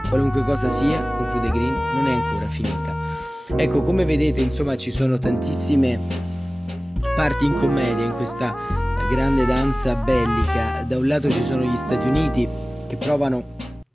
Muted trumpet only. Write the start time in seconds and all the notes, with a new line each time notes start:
Already playing: A4
0.13 F#4
1.52 A#4
2.72 A#4
7.04 C#5
7.25 B4
7.43 A#4
7.68 G4
7.90 G#4
8.13 C#4
8.30 F4
8.54 G#4
8.76 A#4
8.97 B4
9.14 A#4
9.39 A4
9.62 G#4
9.84 C#4
10.03 F4
10.26 G#4
10.48 G4
11.63 F4
11.90 G4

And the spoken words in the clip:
Qualunque cosa sia, conclude Green, non è ancora finita. Ecco, come vedete, insomma, ci sono tantissime parti in commedia in questa eh, grande danza bellica. Da un lato ci sono gli Stati Uniti che provano